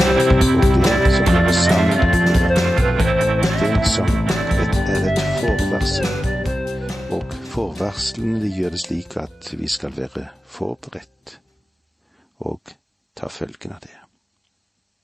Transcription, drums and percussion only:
0.19 closed hi-hat
0.30 kick
0.41 kick, closed hi-hat
0.62 kick, closed hi-hat
0.84 snare, closed hi-hat
1.05 kick, closed hi-hat
1.26 kick, closed hi-hat
1.48 closed hi-hat
1.69 snare, closed hi-hat
1.91 closed hi-hat
2.02 kick
2.13 kick, closed hi-hat
2.25 snare
2.34 kick, closed hi-hat
2.55 snare, closed hi-hat
2.77 kick, closed hi-hat
3.00 kick, closed hi-hat
3.20 closed hi-hat
3.42 snare, closed hi-hat
3.64 closed hi-hat
3.75 kick
3.86 kick, closed hi-hat
4.08 kick, closed hi-hat
4.28 snare, closed hi-hat
4.51 kick, closed hi-hat
4.73 kick, closed hi-hat
4.95 closed hi-hat
5.16 snare, closed hi-hat
5.37 closed hi-hat
5.48 kick
5.58 kick, closed hi-hat
5.81 kick, closed hi-hat
6.02 snare, closed hi-hat
6.23 kick, closed hi-hat
6.46 kick, closed hi-hat
6.67 closed hi-hat
6.88 snare, closed hi-hat
7.10 closed hi-hat
7.21 kick
7.31 kick, closed hi-hat
7.44 snare
7.54 kick, closed hi-hat
7.75 snare, closed hi-hat
7.97 kick, closed hi-hat
8.18 kick, closed hi-hat
8.41 closed hi-hat
8.62 closed hi-hat
8.84 closed hi-hat
8.95 kick
9.05 kick, closed hi-hat
9.26 kick, closed hi-hat
9.47 closed hi-hat
9.70 kick, closed hi-hat
9.91 kick, closed hi-hat
10.14 closed hi-hat
10.35 closed hi-hat
10.57 closed hi-hat
10.68 kick
10.78 kick, closed hi-hat
11.01 kick, closed hi-hat
11.23 closed hi-hat
11.47 snare
11.56 floor tom

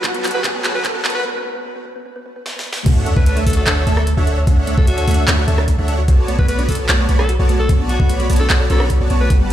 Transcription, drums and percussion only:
0.04 kick, clap, closed hi-hat
0.14 closed hi-hat
0.24 clap, closed hi-hat, open hi-hat
0.31 closed hi-hat
0.44 kick, clap, closed hi-hat
0.64 clap, closed hi-hat
0.85 kick, clap, closed hi-hat
1.05 clap, closed hi-hat
1.10 closed hi-hat
2.46 snare
2.59 snare
2.73 snare
2.86 kick, closed hi-hat, crash
3.06 closed hi-hat
3.17 kick
3.26 closed hi-hat
3.37 closed hi-hat
3.46 kick, closed hi-hat, open hi-hat
3.53 closed hi-hat
3.67 clap, closed hi-hat
3.87 closed hi-hat
3.97 cross-stick
4.07 closed hi-hat
4.27 closed hi-hat
4.47 kick, closed hi-hat
4.67 closed hi-hat
4.78 kick
4.87 closed hi-hat
4.98 closed hi-hat
5.08 closed hi-hat, open hi-hat
5.14 closed hi-hat
5.28 clap, closed hi-hat
5.48 closed hi-hat
5.58 cross-stick
5.68 kick, closed hi-hat
5.88 closed hi-hat
6.08 kick, closed hi-hat
6.28 closed hi-hat
6.39 kick
6.48 closed hi-hat
6.59 closed hi-hat
6.69 kick, closed hi-hat, open hi-hat
6.75 closed hi-hat
6.89 clap, closed hi-hat
7.09 closed hi-hat
7.19 cross-stick
7.29 closed hi-hat
7.49 closed hi-hat
7.69 kick, closed hi-hat
7.89 closed hi-hat
8.00 kick
8.10 closed hi-hat
8.20 closed hi-hat
8.30 closed hi-hat, open hi-hat
8.36 closed hi-hat
8.50 clap, closed hi-hat
8.70 closed hi-hat
8.80 cross-stick
8.90 kick, closed hi-hat
9.10 closed hi-hat
9.30 kick, closed hi-hat

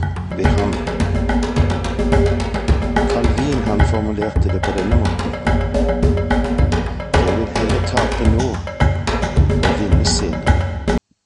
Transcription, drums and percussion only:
0.03 bombo rim, low conga
0.16 djembe slap, high conga
0.30 bombo rim, cowbell, djembe slap, high conga
0.44 bombo rim, bombo low, cowbell, djembe tone, djembe bass, low conga
0.58 cowbell, djembe slap
0.73 djembe slap, high conga
0.87 bombo rim, cowbell, djembe slap, high conga
1.00 djembe slap, high conga, djembe tone, low conga, djembe bass
1.15 bombo rim, cowbell, djembe tone
1.29 bombo rim, cowbell, djembe tone
1.43 djembe slap
1.56 bombo low, cowbell, djembe slap, djembe tone, low conga, djembe bass
1.70 bombo rim, djembe slap, high conga
1.84 djembe slap
1.99 bombo rim, cowbell, djembe tone
2.12 bombo rim, bombo low, cowbell, djembe tone, low conga
2.14 djembe tone, djembe bass
2.26 cowbell, djembe slap
2.40 djembe slap, high conga
2.54 bombo rim, cowbell, djembe slap, high conga
2.68 bombo low, djembe slap, high conga, djembe tone, low conga
2.82 bombo rim, cowbell, djembe tone
2.96 bombo rim, cowbell, djembe tone
3.10 djembe slap
3.24 bombo low, cowbell, djembe slap, low conga, djembe bass
3.38 bombo rim, djembe slap, high conga
3.52 djembe slap
3.66 bombo rim, cowbell, djembe tone
3.79 bombo rim, bombo low, cowbell, djembe tone, low conga, djembe bass
3.94 cowbell, djembe slap
4.07 high conga
4.21 bombo rim, cowbell, high conga
4.35 bombo low, djembe slap, high conga, djembe tone, djembe bass
4.49 bombo rim, cowbell
4.63 bombo rim, cowbell, djembe slap
4.78 djembe slap
4.92 bombo low, cowbell, djembe tone, low conga, djembe bass
5.05 bombo rim, djembe slap, high conga
5.19 djembe slap
5.33 bombo rim, cowbell
5.47 bombo rim, bombo low, cowbell, high conga, djembe tone, low conga, djembe bass
5.61 bombo rim, cowbell, djembe slap, high conga
5.74 djembe tone
5.89 bombo rim, cowbell, high conga
6.03 bombo low, djembe slap, djembe tone, low conga, djembe bass
6.17 cowbell
6.30 bombo rim, cowbell, high conga, djembe tone
6.44 djembe slap, djembe tone
6.58 bombo low, cowbell, djembe slap, djembe tone, low conga, djembe bass
6.72 bombo rim, djembe slap, high conga
6.86 djembe slap
7.00 cowbell, djembe slap
7.14 bombo rim, bombo low, cowbell, djembe slap, djembe tone, low conga, djembe bass, shekere
7.28 cowbell, djembe slap
7.42 high conga
7.56 bombo rim, cowbell, djembe slap, high conga, shekere
7.69 djembe slap, high conga, djembe tone, low conga, djembe bass
7.84 bombo rim, cowbell
7.97 bombo rim, cowbell, djembe slap, shekere
8.11 djembe slap, shekere
8.25 bombo low, cowbell, djembe tone, low conga, djembe bass
8.39 bombo rim, high conga, shekere
8.53 djembe slap, shekere
8.67 bombo rim, cowbell
8.80 bombo rim, bombo low, cowbell, djembe tone, low conga, djembe bass, shekere
8.95 djembe slap
9.07 djembe slap
9.22 bombo rim, cowbell, high conga, shekere
9.36 bombo low, djembe slap, djembe tone, high conga, djembe bass, low conga
9.50 bombo rim, cowbell, djembe tone
9.63 bombo rim, cowbell, djembe slap, shekere
9.78 djembe slap, shekere
9.91 bombo low, cowbell, djembe tone, djembe bass, low conga
10.05 bombo rim, djembe tone, high conga, shekere
10.19 djembe slap, shekere
10.33 bombo rim, cowbell
10.46 bombo rim, bombo low, cowbell, djembe tone, low conga, djembe bass, shekere
10.61 cowbell, djembe slap
10.75 high conga
10.88 bombo rim, cowbell, djembe tone, high conga, shekere

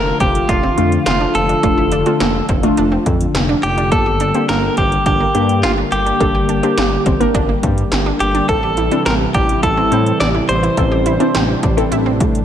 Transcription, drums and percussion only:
0.20 kick, closed hi-hat
0.35 closed hi-hat
0.49 kick, closed hi-hat
0.78 closed hi-hat
0.92 closed hi-hat
1.06 snare, closed hi-hat
1.35 closed hi-hat
1.49 closed hi-hat
1.63 kick, closed hi-hat
1.92 closed hi-hat
2.06 closed hi-hat
2.20 snare, closed hi-hat
2.49 kick, closed hi-hat
2.63 closed hi-hat
2.77 closed hi-hat
3.06 kick, closed hi-hat
3.21 closed hi-hat
3.35 snare, closed hi-hat
3.63 closed hi-hat
3.78 closed hi-hat
3.92 kick, closed hi-hat
4.20 closed hi-hat
4.34 closed hi-hat
4.49 snare, closed hi-hat
4.77 kick, closed hi-hat
4.92 closed hi-hat
5.06 kick, closed hi-hat
5.35 closed hi-hat
5.49 closed hi-hat
5.63 snare, closed hi-hat
5.92 closed hi-hat
6.07 closed hi-hat
6.20 kick, closed hi-hat
6.49 closed hi-hat
6.63 closed hi-hat
6.78 snare, closed hi-hat
7.06 kick, closed hi-hat
7.21 closed hi-hat
7.34 kick, closed hi-hat
7.63 kick, closed hi-hat
7.78 closed hi-hat
7.92 snare, closed hi-hat
8.20 closed hi-hat
8.35 closed hi-hat
8.49 kick, closed hi-hat
8.77 closed hi-hat
8.91 closed hi-hat
9.06 snare, closed hi-hat
9.34 kick, closed hi-hat
9.49 closed hi-hat
9.63 kick, closed hi-hat
9.92 closed hi-hat
10.06 closed hi-hat
10.20 snare, closed hi-hat
10.49 closed hi-hat
10.64 closed hi-hat
10.77 kick, closed hi-hat
11.06 closed hi-hat
11.20 closed hi-hat
11.35 snare, closed hi-hat
11.63 kick, closed hi-hat
11.78 closed hi-hat
11.92 closed hi-hat
12.20 kick, closed hi-hat
12.35 closed hi-hat

